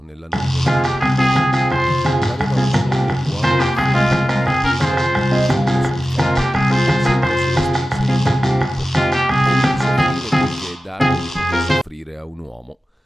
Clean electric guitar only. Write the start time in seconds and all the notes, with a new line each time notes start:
0.66 C4 F4 G#4
1.18 C4 F4 G#4
1.35 C4 F4 G#4
1.53 C4 F4 G#4
2.05 C4 F4 G#4
2.56 C4 F4 G#4
2.73 C4 F4 A#4
2.91 C4 F4 G4
3.43 C4 F4 A#4
3.94 C4 F4 G#4
4.11 C4 F4 G#4
4.28 C4 F4 A#4
4.80 C4 F4 G#4
5.31 C4 F4 G#4 D#5
5.49 C4 F4 G4 F5
5.67 C4 F4 G#4
6.18 C4 F4 A#4
6.70 C4 F4 G#4
6.87 C4 F4 G#4
7.04 C4 F4 A#4
7.56 C4 F4 G#4
8.08 C4 F4 G#4
8.26 C4 F4 G#4
8.43 C4 F4 G4
8.95 C4 F4 G4
9.46 C4 F4 G#4
9.64 C4 F4 G4
9.81 C4 F4 G#4
9.99 C4 F4 G#4
10.32 C4 F4 G#4
11.00 C4 F4 G#4
11.52 C4 F4 G#4
11.69 C4 F4 G#4